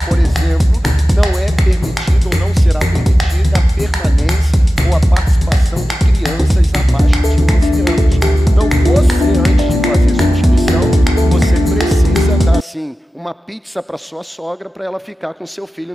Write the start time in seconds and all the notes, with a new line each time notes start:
0.00 finger snap, closed hi-hat, shaker
0.11 D2, kick, closed hi-hat, shaker
0.24 closed hi-hat, muted conga, low conga, shaker
0.35 finger snap, high conga, shaker
0.50 shaker
0.60 kick, closed hi-hat, muted conga, shaker
0.74 closed hi-hat, shaker
0.84 D2, finger snap, high conga, low conga, shaker
0.98 closed hi-hat, muted conga, high conga, shaker
1.09 kick, closed hi-hat, shaker
1.23 finger snap, closed hi-hat, shaker
1.34 shaker
1.48 closed hi-hat, muted conga, high conga, shaker
1.58 finger snap, kick, closed hi-hat, shaker
1.72 closed hi-hat, shaker
1.82 high conga, low conga, shaker
1.96 finger snap, closed hi-hat, shaker
2.07 kick, closed hi-hat, low conga, shaker
2.22 closed hi-hat, muted conga, shaker
2.32 F2, finger snap, high conga, shaker
2.46 shaker
2.56 kick, closed hi-hat, muted conga, shaker
2.71 closed hi-hat, shaker
2.81 F2, finger snap, high conga, shaker
2.95 closed hi-hat, muted conga, low conga, shaker
3.06 D2, kick, closed hi-hat, shaker
3.20 finger snap, closed hi-hat, shaker
3.30 shaker
3.44 closed hi-hat, muted conga, high conga, shaker
3.55 finger snap, kick, closed hi-hat, shaker
3.69 closed hi-hat, shaker
3.79 muted conga, high conga, shaker
3.94 finger snap, closed hi-hat, shaker
4.04 D2, kick, closed hi-hat, shaker
4.18 closed hi-hat, muted conga, low conga, shaker
4.29 finger snap, high conga, shaker
4.43 shaker
4.53 kick, closed hi-hat, muted conga, shaker
4.67 closed hi-hat, shaker
4.77 D2, finger snap, high conga, low conga, shaker
4.92 closed hi-hat, muted conga, high conga, shaker
5.03 kick, closed hi-hat, shaker
5.17 finger snap, closed hi-hat, shaker
5.27 kick, shaker
5.41 closed hi-hat, muted conga, high conga, shaker
5.52 finger snap, kick, closed hi-hat, shaker
5.66 closed hi-hat, shaker
5.76 high conga, low conga, shaker
5.90 finger snap, closed hi-hat, shaker
6.01 kick, closed hi-hat, low conga, shaker
6.14 closed hi-hat, muted conga, shaker
6.25 finger snap, high conga, shaker
6.39 D2, closed hi-hat, shaker
6.50 kick, closed hi-hat, muted conga, shaker
6.63 closed hi-hat, shaker
6.74 C2, finger snap, high conga, shaker
6.88 closed hi-hat, muted conga, low conga, shaker
6.99 D2 F3 A3 B3 D4 G4, kick, closed hi-hat, shaker
7.13 finger snap, closed hi-hat, shaker
7.24 A4, shaker
7.38 closed hi-hat, muted conga, high conga, shaker
7.48 A3, finger snap, kick, closed hi-hat, shaker
7.62 D4, closed hi-hat, shaker
7.73 muted conga, high conga, shaker
7.87 F4, finger snap, closed hi-hat, shaker
7.98 D2 A4, kick, closed hi-hat, shaker
8.12 closed hi-hat, muted conga, low conga, shaker
8.22 G4, finger snap, high conga, shaker
8.37 shaker
8.47 A3, kick, closed hi-hat, muted conga, shaker
8.61 D4, closed hi-hat, shaker
8.70 D2, finger snap, high conga, low conga, shaker
8.85 F4, closed hi-hat, muted conga, high conga, shaker
8.96 B3, kick, closed hi-hat, shaker
9.10 finger snap, closed hi-hat, shaker
9.21 D4, shaker
9.34 closed hi-hat, muted conga, high conga, shaker
9.45 D4, finger snap, kick, closed hi-hat, shaker
9.59 D5, closed hi-hat, shaker
9.69 high conga, low conga, shaker
9.84 F4, finger snap, closed hi-hat, shaker
9.94 B3, kick, closed hi-hat, low conga, shaker
10.08 closed hi-hat, muted conga, shaker
10.19 F2 D4, finger snap, high conga, shaker
10.33 shaker
10.43 B3, kick, closed hi-hat, muted conga, shaker
10.57 F4, closed hi-hat, shaker
10.68 F2, finger snap, high conga, shaker
10.82 A4, closed hi-hat, muted conga, low conga, shaker
10.93 D2 D4, kick, closed hi-hat, shaker
11.07 finger snap, closed hi-hat, shaker
11.17 A4, shaker
11.31 closed hi-hat, muted conga, high conga, shaker
11.42 A3, finger snap, kick, closed hi-hat, shaker
11.56 D4, closed hi-hat, shaker
11.66 high conga, shaker
11.81 F4, finger snap, closed hi-hat, shaker
11.91 D2 A4, kick, closed hi-hat, shaker
12.05 closed hi-hat, muted conga, low conga, shaker
12.15 G4, finger snap, high conga, shaker
12.30 shaker
12.40 A3, kick, closed hi-hat, muted conga, shaker
12.54 D4, closed hi-hat, shaker